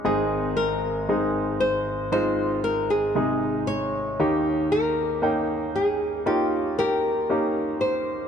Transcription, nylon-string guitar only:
\new Staff \with { instrumentName = "Nylon-string guitar" } { \time 4/4 \key aes \major \tempo 4 = 58 aes'8 bes'4 c''8 c''8 bes'16 aes'8. des''8~ | des''8 bes'4 aes'8 g'8 <g' bes'>4 c''8 | }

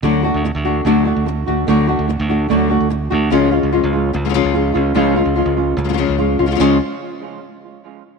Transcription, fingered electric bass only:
\new Staff \with { instrumentName = "Fingered electric bass" } { \clef bass \time 4/4 \tempo 4 = 146 d,8. d,8 d,8. d,8. d,8. d,8 | d,8. d,8 d,8. d,8. d,8. d,8 | cis,8. cis,8 cis,8. cis,8. cis,8. cis,8 | cis,8. cis,8 cis,8. cis,8. cis,8. cis,8 |
cis,8 r2. r8 | }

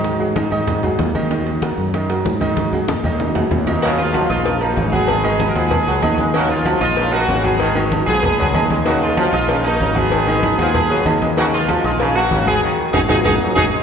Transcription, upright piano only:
\new Staff \with { instrumentName = "Upright piano" } { \time 4/4 \key ees \minor \tempo 4 = 191 <ees ees' ees''>8 <ges ges' aes'>8 <ees ees' ees''>8 <ees ees' ees''>4 <ges ges' aes'>4 <ees ees' ees''>8 | <ees ees' ees''>4 <ges ges' bes'>4 <ees ees' ees''>8 <ges ges' bes'>4 <ees ees' ees''>8~ | <ees ees' ees''>8 <ges ges' aes'>8 <ees ees' ees''>8 <ees ees' ees''>4 <ges ges' aes'>4 <ees ees' ees''>8 | <ees ees' ees''>4 <ges ges' ges''>8 <ees' ees'' ees'''>4 <bes bes' bes''>4 <ges ges' ges''>8~ |
<ges ges' ges''>8 <ees ees' ees''>4 <aes aes' ges''>4 <aes aes' aes''>8 <ees ees' ees''>4 | <ees ees' ees''>4 <ges ges' ges''>8 <ees' ees'' ees'''>4 <bes bes' bes''>4 <ges ges' ges''>8~ | <ges ges' ges''>8 <ees ees' ees''>4 <aes aes' ges''>4 <aes aes' aes''>8 <ees ees' ees''>4 | <ees ees' ees''>4 <ges ges' ges''>8 <ees' ees'' ees'''>4 <bes bes' bes''>4 <ges ges' ges''>8~ |
<ges ges' ges''>8 <ees ees' ees''>4 <aes aes' ges''>4 <aes aes' aes''>8 <ees ees' ees''>4 | <ees ees' ees''>4 <ges ges' ges''>8 <ees' ees'' ees'''>4 <bes bes' bes''>4 <ges ges' ges''>8 | r4 <ees' ges' aes'>8 <ees' ges' aes'>8 <ees' ges' aes'>8 r8 <ees' ges' aes'>8 r8 | }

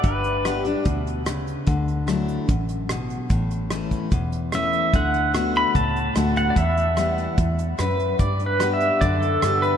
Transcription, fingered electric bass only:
\new Staff \with { instrumentName = "Fingered electric bass" } { \clef bass \time 4/4 \key d \major \tempo 4 = 147 g,,2 d,2 | d,2 a,,2 | a,,2 e,,2 | d,2 cis,4 d,4 |
e,2 e,4 fis,4 | g,2 fis,4 g,4 | }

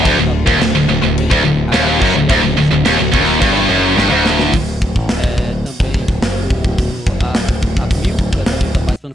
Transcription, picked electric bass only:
\new Staff \with { instrumentName = "Picked electric bass" } { \clef bass \time 4/4 \tempo 4 = 107 d,,16 d,,8 ees,,16 d,,16 d,,16 d,,16 d,,8 d,,16 d,,8 ees,,8 fis,,16 d,,16 | d,,16 d,,16 d,,16 d,,16 ees,,16 d,,16 ees,,8 g,,8 fis,,8 g,,16 d,,8. | d,,8 d,,16 a,,16 d,,16 d,,16 d,,8 r16 g,,16 d,,16 d,,16 fis,,8 d,,16 d,,16 | d,,16 r16 fis,,16 d,,16 d,,16 d,,16 d,,16 d,,16 ees,,16 d,,16 d,,16 fis,,16 d,,16 d,,16 d,,16 d,,16 | }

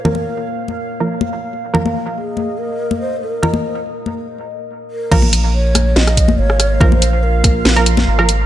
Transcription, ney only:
\new Staff \with { instrumentName = "Ney" } { \time 4/4 \key bes \minor \tempo 4 = 142 bes'4 r2. | r4 aes'4 bes'4 c''8 bes'8~ | bes'4 r2 r8 bes'8~ | bes'8 r8 des''4 ees''4 des''4 |
c''4 bes'2~ bes'8 r8 | }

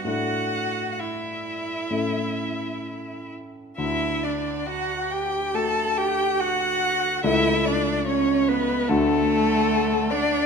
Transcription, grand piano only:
\new Staff \with { instrumentName = "Grand piano" } { \time 4/4 \key d \major \tempo 4 = 70 <a, a d' a'>2 <a, a cis' a'>2 | d,2 <a fis' a'>2 | <cis, a e' a'>2 <d, a d' fis'>2 | }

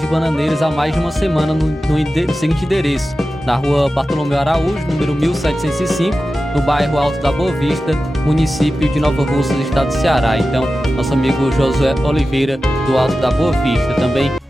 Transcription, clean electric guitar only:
\new Staff \with { instrumentName = "Clean electric guitar" } { \time 4/4 \key c \phrygian \tempo 4 = 133 g'8 bes'8 c''8 bes'8 g'8 ees'8 g'4 | g'8 bes'8 c''8 aes'8 g'8 ees'8 g'4 | g'8 bes'8 c''8 aes'8 g'8 ees'8 g'4 | \key f \minor bes'8 aes'8 g'8 f'8 aes'4. des''8 |
bes'8 aes'8 g'8 f'8 g'4. c''8 | bes'8 aes'8 g'8 f'8 g'4. c''8 | bes'8 aes'8 g'8 f'8 g'4. r8 | c''8. bes'16 aes'4 f'8 bes'8 aes'8 f'8 | }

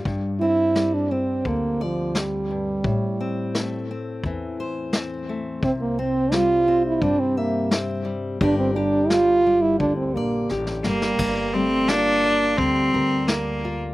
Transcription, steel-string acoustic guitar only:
\new Staff \with { instrumentName = "Steel-string acoustic guitar" } { \time 4/4 \key g \dorian \tempo 4 = 86 << { g8 c'4 c'4 d''4. | r8 c'4 c'4 c''8 c'4~ | c'8 c'4 c'4 e''8 c'4 | <g g' bes' d''>8 g'4 g4 d''8 g'4 |
r4 f'8 d''4 bes'8 d''8 f'8 | } \\ { g,4 g4 d4. g,8 | a,4 a4 e4. a8 | c4 g4 g4. g8 | g,4 g8 r8 d4. g8 |
g,8 g4. d2 | } >> }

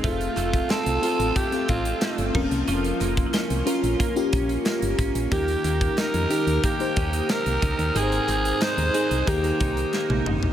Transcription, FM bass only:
\new Staff \with { instrumentName = "FM bass" } { \clef bass \time 4/4 \key ees \mixolydian \tempo 4 = 91 f,,8 f,,8 r16 c,16 r16 a,,16 r8 a,,8 r16 g,,16 f,,16 c,16 | f,,8 f,,8 r16 c,16 r16 bes,,16 r8 bes,,8 r16 g,,16 aes,,16 bes,,16 | ees,8 ees,8 r16 f,16 r16 ees,16 r8 ees,8 r16 c,16 des,16 ees,16 | aes,,8 aes,,8 r16 ees,16 r16 c,16 ees,8 c,8 r16 bes,,16 aes,,16 bes,,16 | }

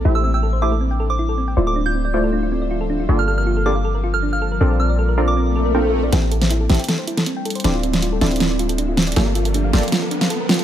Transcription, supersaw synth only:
\new Staff \with { instrumentName = "Supersaw synth" } { \time 4/4 \key d \minor \tempo 4 = 158 <a e' g' c'' e''>4. <a e' g' c'' e''>16 r2 r16 | <a e' f' c'' d''>4. <a e' f' c'' d''>2~ <a e' f' c'' d''>8 | <bes f' g' a' d''>4. <bes f' g' a' d''>16 r2 r16 | <c' f' a' bes' d''>4. <c' f' a' bes' d''>4. <c' f' a' bes' g''>4 |
<c' e' g' a' e''>4. <c' e' g' a' e''>16 r2 r16 | <c' e' f' a' d''>4. <c' e' f' a' d''>2~ <c' e' f' a' d''>8 | <bes f' g' a' d''>4. <bes f' g' a' d''>16 r2 r16 | }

